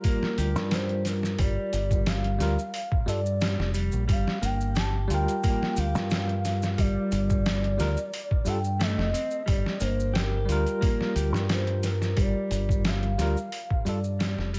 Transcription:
Already playing: G3 F4 A#4
0.04 A#3 A#4, kick, open hi-hat, maracas
0.23 snare
0.38 D2 G4, open hi-hat, maracas
0.56 G2, snare, maracas
0.71 C5, snare, open hi-hat, maracas
0.89 closed hi-hat
1.05 A#4, snare, open hi-hat, maracas
1.23 snare, maracas
1.39 G1 G3 D5, kick, open hi-hat, maracas
1.73 G1, open hi-hat, maracas
1.91 kick, maracas
2.06 F5, snare, open hi-hat, maracas
2.24 closed hi-hat
2.39 D2 G3 F4 A#4, snare, open hi-hat, maracas
2.59 maracas
2.74 open hi-hat, maracas
2.92 kick
3.06 G2 G3 F4 A4 D5, open hi-hat, maracas
3.26 maracas
3.41 G3, snare, open hi-hat, maracas
3.59 F1, snare
3.74 G3, open hi-hat, maracas
3.92 A#1, maracas
4.08 G1 G3 F5, kick, open hi-hat, maracas
4.27 snare
4.42 G1 A#3 G5, open hi-hat, maracas
4.61 maracas
4.75 G4 A5, snare, open hi-hat, maracas
5.08 D2 G3 F4 G5, open hi-hat, maracas
5.14 A#4
5.28 closed hi-hat, maracas
5.43 A#3, kick, open hi-hat, maracas
5.63 snare
5.77 D2 G4 F5, open hi-hat, maracas
5.95 G2, snare, maracas
6.10 snare, open hi-hat, maracas
6.29 closed hi-hat
6.45 snare, open hi-hat, maracas
6.62 snare, maracas
6.78 G1 G3 D5, kick, open hi-hat, maracas
7.12 G1, open hi-hat, maracas
7.30 kick, maracas
7.46 snare, open hi-hat, maracas
7.64 closed hi-hat
7.78 D2 G3 F4 A#4, snare, open hi-hat, maracas
7.97 maracas
8.13 open hi-hat, maracas
8.31 kick
8.45 G2 G3 F4 A4 G5, open hi-hat, maracas
8.64 maracas
8.79 A3 D#5, snare, open hi-hat, maracas
8.98 F1, snare
9.13 C4, open hi-hat, maracas
9.31 maracas
9.46 G1 G3 D5, kick, open hi-hat, maracas
9.66 snare
9.80 G1 A#3 C5, open hi-hat, maracas
10.00 maracas
10.14 G4 A#4, snare, open hi-hat, maracas
10.45 D2 G3 F4, open hi-hat
10.50 A#4, maracas
10.66 closed hi-hat, maracas
10.81 A#3, kick, open hi-hat, maracas
10.85 A#4
11.01 snare
11.15 D2 G4, open hi-hat, maracas
11.33 G2, snare, maracas
11.49 C5, snare, open hi-hat, maracas
11.67 closed hi-hat
11.83 A#4, snare, open hi-hat, maracas
12.02 snare, maracas
12.16 G1 G3 D5, kick, open hi-hat, maracas
12.51 G1, open hi-hat, maracas
12.69 kick, maracas
12.85 F5, snare, open hi-hat, maracas
13.03 closed hi-hat
13.18 D2 G3 F4 A#4, snare, open hi-hat, maracas
13.37 maracas
13.52 open hi-hat, maracas
13.70 kick
13.85 G2 G3 F4 A4 D5, open hi-hat, maracas
14.04 maracas
14.19 G3, snare, open hi-hat, maracas
14.38 F1, snare
14.54 G3, open hi-hat, maracas

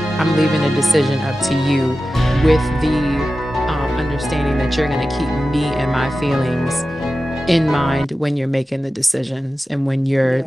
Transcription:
Already playing: G#1 G#2 F3 G#3 D#4 F4 G#4 C5 D#5 G#5
0.28 G#3
0.66 D#4 C5
1.01 D#3 D#4 G#4
1.38 F#1 F#2 E3 E4 F#4 C#5 E5 F#5 A#5
1.77 F#4 C#5
1.96 B2 A#4 A#5
2.00 B3
2.05 F#4 D#5
2.13 B1 B2 F#3 B3 D#4 F#4 C#5 F#5 A5 C#6, concert bass drum, crash
2.48 B3 D#4 F#4 B4 B5
2.84 B1 B2 B3 D#4 F#4 D#5
3.19 B3 D#4 F#4 C#5 C#6
3.36 B4 B5
3.53 B1 B2 B3 D#4 F#4 A4 C#5 D#5 A5
3.88 B3 D#4 F#4 B4
4.05 B2
4.10 B3
4.14 G#4
4.19 B1 G#4 D#5
4.23 B1 B2 G#3 B3 D#4 G#4 D#5 G#5
4.58 B3 D#4 G#4
4.73 F#4 F#5
4.89 B1 B2 B3 D#4 G#4 C#5 G#5 B5
4.94 B3
5.25 B3 D#4 G#4 B4
5.60 B1 B2 B3 D#4 F#4 G#4 D#5 F#5 B5
5.95 B3 D#4 G#4
6.12 E3
6.17 B3
6.22 G#4 B4
6.29 E1 E2 B3 E4 G#4 B4 D#5 G#5 D#6
6.66 B3 E4 G#4 C#5 C#6
6.98 E1 E2 B3 E4 G#4 E5 G#5
7.02 B3
7.32 E4
7.36 B3 G#4
7.66 E1 E2 B3 E4 G#4 B4 D#5 F#5 B5

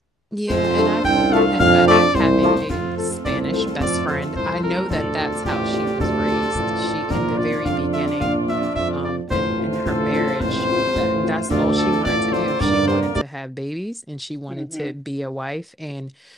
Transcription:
0.49 F2 C4 F4 A4 C5 C6, concert bass drum, snare, crash
0.63 snare
0.77 F3 A3 C4 D4 F4 A4, snare
1.04 C2 G5 G6, concert bass drum, snare
1.32 F3 A3 C4 F4 A4 F5 F6, snare
1.59 F2 F5 F6, concert bass drum, snare
1.87 F3 A3 C4 F4 A4 D5 D6
2.01 snare
2.14 C2 C4 C5 C6, concert bass drum, snare
2.42 F3 A3 C4 F4 A4, snare
2.56 snare
2.70 F2 F3 A3 C4 F4 A4, concert bass drum, snare, crash
2.97 C4 F4 A4
3.11 snare
3.25 C2 D5, concert bass drum, snare
3.52 C4 F4 A4 C5, snare
3.66 snare
3.80 F2 D5, concert bass drum, snare
4.07 C4 F4 A4 C5, snare
4.21 snare
4.35 C2 C5, concert bass drum
4.63 C4 F4 A4 A#4
4.89 D2 F3 A3 D4 F4 A4 D5, concert bass drum, snare
5.18 D4 E4 F4
5.32 snare
5.45 A1 F4 G4, concert bass drum, snare
5.72 D4 F4 G4, snare
5.86 snare
6.00 D2 A4, concert bass drum, snare
6.27 D4 F4, snare
6.42 snare
6.55 A1 F4, concert bass drum
6.82 D4 F4
7.09 A#1 F3 D4 F4 A#4 D5, concert bass drum, snare, crash
7.38 D4 F4 D5
7.51 snare
7.65 F2 D4 F5, concert bass drum, snare
7.93 D4 F4 E5, snare
8.07 snare
8.20 A#1 F5, concert bass drum, snare
8.48 D4 F4 E5, snare
8.62 snare
8.75 F2 E5, concert bass drum
9.03 D4 F4 D5
9.30 A1 F3 A3 F4 C5, concert bass drum, snare
9.57 C4 E4 F4
9.72 snare
9.85 A1 F4 A4, concert bass drum, snare
10.12 C4 D4 F4, snare
10.27 snare
10.40 A1 C4 C5, concert bass drum, snare
10.68 C4 F4
10.95 A1 F4, concert bass drum, snare
11.23 C4 E4 F4
11.49 D2 D3 A3 D4 F4 A4 D5, concert bass drum, snare, crash
11.77 A3 D4 F4 A4
11.92 snare
12.05 A1 F4 D5, concert bass drum, snare
12.32 A3 D4 F4 C5, snare
12.47 snare
12.59 G2 A#3 D4 A#4 D5, concert bass drum, snare
12.88 A#3 D4 G4 C5, snare
13.02 snare
13.15 D2 G4 D5, concert bass drum

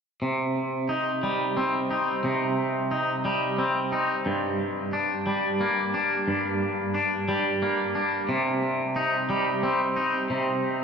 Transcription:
0.22 C3
0.89 D#4
1.23 G3
1.57 C4
1.91 D#4
2.24 C3
2.91 D#4
3.25 G3
3.58 C4
3.92 D#4
4.26 G2
4.93 D4
5.26 G3
5.61 A#3
5.94 D4
6.28 G2
6.94 D4
7.29 G3
7.62 A#3
7.95 D4
8.29 C3
8.96 D#4
9.30 G3
9.63 C4
9.96 D#4
10.30 C3

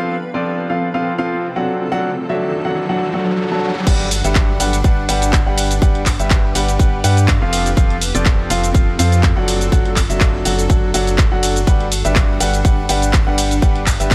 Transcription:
Already playing: F3 C4 D4 F4 G4 A4 B4 F5, riser
0.00 F4
0.20 A4
0.34 F3 C4 F4 A4 D5
0.49 F5
0.70 F3 C4 F4 A4 F5
0.94 F3 C4 F4 A4 F5
1.18 F3 C4 F4 A4 F5
1.56 F#3 D4 F#4 A4 F#5
1.67 F#3
1.87 D4
1.92 F#3 D4 F#4 A4 F#5
2.02 F#5
2.29 F#3 D4 F#4 A4 E5
2.37 F#4
2.65 F#3 D4 F#4 A4 F#5
2.89 F#3 D4 F#4 A4 F#5
3.14 F#3 D4 F#4 A4 F#5
3.51 F#3 D4 F#4 A4 A5
3.87 G1 G3 D4 G4 B4 F#5, kick, closed hi-hat, crash, shaker
4.00 closed hi-hat
4.11 open hi-hat, ride, shaker
4.24 G1 G3 D4 G4 B4 E5, closed hi-hat, shaker
4.35 kick, clap, closed hi-hat, shaker
4.59 G1 G3 D4 G4 B4 F#5, open hi-hat, ride, shaker
4.73 closed hi-hat, shaker
4.84 G1 G3 D4 G4 B4 F#5, kick, closed hi-hat, shaker
5.09 G1 G3 D4 G4 B4 F#5, open hi-hat, ride, shaker
5.22 closed hi-hat, shaker
5.33 kick, clap, closed hi-hat, shaker
5.46 G1 G3 D4 G4 B4 F#5
5.58 open hi-hat, ride, shaker
5.71 closed hi-hat, shaker
5.82 G1 G3 D4 G4 B4 F#5, kick, closed hi-hat, shaker
5.95 closed hi-hat
6.06 kick, clap, open hi-hat, ride, shaker
6.19 G1 G3 D4 G4 B4 E5, closed hi-hat, shaker
6.30 kick, clap, closed hi-hat, shaker
6.55 G1 G3 D4 G4 B4 F#5, open hi-hat, ride, shaker
6.68 closed hi-hat, shaker
6.79 G1 G3 D4 G4 B4 F#5, kick, closed hi-hat, shaker
7.04 G2 G3 D4 G4 B4 F#5, open hi-hat, ride, shaker
7.17 closed hi-hat, shaker
7.28 kick, clap, closed hi-hat, shaker
7.41 F1 F3 C4 F4 A4 F5
7.53 C4, open hi-hat, ride, shaker
7.66 F4, closed hi-hat, shaker
7.77 F1 F3 C4 F4 A4 F5, kick, closed hi-hat, shaker
7.84 A4
7.90 closed hi-hat
8.01 open hi-hat, ride, shaker
8.15 F1 F3 C4 F4 A4 D5, closed hi-hat, shaker
8.26 kick, clap, closed hi-hat, shaker
8.50 F1 F3 C4 F4 A4 F5, open hi-hat, ride, shaker
8.63 closed hi-hat, shaker
8.74 F1 F3 C4 F4 A4 F5, kick, closed hi-hat, shaker
8.99 F2 F3 C4 F4 A4 F5, open hi-hat, ride, shaker
9.12 closed hi-hat, shaker
9.23 kick, clap, closed hi-hat, shaker
9.36 F#1 F#3 D4 F#4 A4 F#5
9.48 D4, open hi-hat, ride, shaker
9.61 F#4, closed hi-hat, shaker
9.72 F#1 F#3 D4 F#4 A4 F#5, kick, closed hi-hat, shaker
9.85 closed hi-hat
9.96 kick, clap, open hi-hat, ride, shaker
10.10 F#1 F#3 D4 F#4 A4 E5, closed hi-hat, shaker
10.21 kick, clap, closed hi-hat, shaker
10.29 F#5
10.45 F#1 F#3 D4 F#4 A4 F#5, open hi-hat, ride, shaker
10.59 closed hi-hat, shaker
10.70 F#1 F#3 D4 F#4 A4 F#5, kick, closed hi-hat, shaker
10.94 F#1 F#3 D4 F#4 A4 F#5, open hi-hat, ride, shaker
11.07 closed hi-hat, shaker
11.18 kick, clap, closed hi-hat, shaker
11.32 F#1 F#3 D4 F#4 A4 F#5
11.43 open hi-hat, ride, shaker
11.56 closed hi-hat, shaker
11.67 G1 G3 D4 G4 B4 F#5, kick, closed hi-hat, shaker
11.80 closed hi-hat
11.92 open hi-hat, ride, shaker
11.99 G4
12.05 G1 G3 D4 G4 B4 E5, closed hi-hat, shaker
12.16 kick, clap, closed hi-hat, shaker
12.39 G1 G3 D4 G4 B4 F#5, open hi-hat, ride, shaker
12.54 closed hi-hat, shaker
12.65 G1 G3 D4 G4 B4 F#5, kick, closed hi-hat, shaker
12.89 G1 G3 D4 G4 B4 F#5, open hi-hat, ride, shaker
13.02 closed hi-hat, shaker
13.13 kick, clap, closed hi-hat, shaker
13.27 G1 G3 D4 G4 B4 F#5
13.38 open hi-hat, ride, shaker
13.51 closed hi-hat, shaker
13.62 G1 G3 D4 G4 B4 F#5, kick, closed hi-hat, shaker
13.76 closed hi-hat
13.86 kick, clap, open hi-hat, ride, shaker
14.00 G1 G3 D4 G4 B4 E5, closed hi-hat, shaker
14.11 kick, clap, closed hi-hat

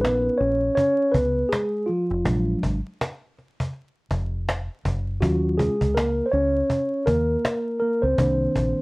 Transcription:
Already playing: A#1 C#4 D#4 A#4
0.01 B3 B4, cajon slap
0.38 A#1 C#4 C#5, cajon slap
0.75 C#4 C#5, cajon bass
1.12 C#2 B3 B4, cajon bass
1.49 G#3 G#4, cajon slap
1.86 F3 F4, cajon slap
2.11 F1
2.25 A#1 F#3 G#3 D4, cajon bass
2.63 G#1, cajon bass
3.01 cajon slap
3.38 cajon slap
3.60 cajon bass
3.73 cajon slap
4.11 F1, cajon bass
4.49 cajon slap
4.85 F#1, cajon bass
5.20 D#2 F#3 C#4 F4 F#4, cajon bass
5.58 G#3 G#4, cajon bass
5.81 C#2, cajon bass
5.95 A#3 A#4, cajon slap
6.26 C5
6.32 C#2 C#4 C#5, cajon slap
6.70 cajon bass
7.06 D#2 A#3 A#4, cajon bass
7.45 cajon slap
7.80 A#3 A#4, cajon slap
8.02 C#2 C4 C5
8.18 C2 D#3 A#3 D4, cajon bass
8.55 A#1, cajon bass

